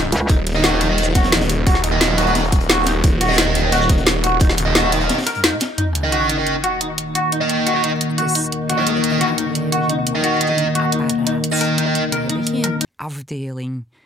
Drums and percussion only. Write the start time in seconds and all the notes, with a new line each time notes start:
0.04 snare
0.12 closed hi-hat
0.28 kick, closed hi-hat
0.46 closed hi-hat, open hi-hat
0.56 snare
0.64 snare, closed hi-hat
0.72 snare
0.81 closed hi-hat
0.98 closed hi-hat
1.14 kick, snare, closed hi-hat
1.24 snare, closed hi-hat
1.32 snare, closed hi-hat
1.41 snare, closed hi-hat
1.49 closed hi-hat
1.67 kick, closed hi-hat
1.75 snare
1.84 closed hi-hat
2.01 snare, closed hi-hat
2.10 snare
2.18 closed hi-hat
2.27 closed hi-hat
2.35 snare, closed hi-hat
2.44 closed hi-hat
2.52 kick, closed hi-hat
2.61 closed hi-hat
2.69 snare, closed hi-hat
2.78 snare
2.86 snare, closed hi-hat
3.04 kick, closed hi-hat
3.21 closed hi-hat, open hi-hat
3.30 snare
3.38 snare, closed hi-hat
3.47 snare
3.55 closed hi-hat
3.72 closed hi-hat
3.89 kick, closed hi-hat
3.98 closed hi-hat
4.06 snare, closed hi-hat
4.24 closed hi-hat
4.40 kick, closed hi-hat
4.49 snare
4.57 closed hi-hat
4.75 snare, closed hi-hat
4.84 snare
4.92 closed hi-hat
5.01 closed hi-hat
5.09 snare, closed hi-hat
5.18 snare, closed hi-hat
5.22 snare, closed hi-hat
5.26 closed hi-hat
5.35 closed hi-hat
5.44 snare, closed hi-hat
5.60 snare, closed hi-hat
5.78 closed hi-hat
5.95 closed hi-hat
6.12 closed hi-hat
6.29 closed hi-hat
6.47 closed hi-hat
6.64 closed hi-hat
6.81 closed hi-hat
6.98 closed hi-hat
7.15 closed hi-hat
7.32 closed hi-hat
7.49 closed hi-hat
7.67 closed hi-hat
7.84 closed hi-hat
8.01 closed hi-hat
8.18 closed hi-hat
8.35 closed hi-hat
8.52 closed hi-hat
8.70 closed hi-hat
8.87 closed hi-hat
9.04 closed hi-hat
9.21 closed hi-hat
9.38 closed hi-hat
9.55 closed hi-hat
9.72 closed hi-hat
9.89 closed hi-hat
10.07 closed hi-hat
10.24 closed hi-hat
10.41 closed hi-hat
10.58 closed hi-hat
10.75 closed hi-hat
10.92 closed hi-hat
11.09 closed hi-hat
11.27 closed hi-hat
11.44 closed hi-hat
11.61 closed hi-hat
11.78 closed hi-hat
11.95 closed hi-hat
12.12 closed hi-hat
12.29 closed hi-hat
12.47 closed hi-hat
12.64 closed hi-hat
12.81 closed hi-hat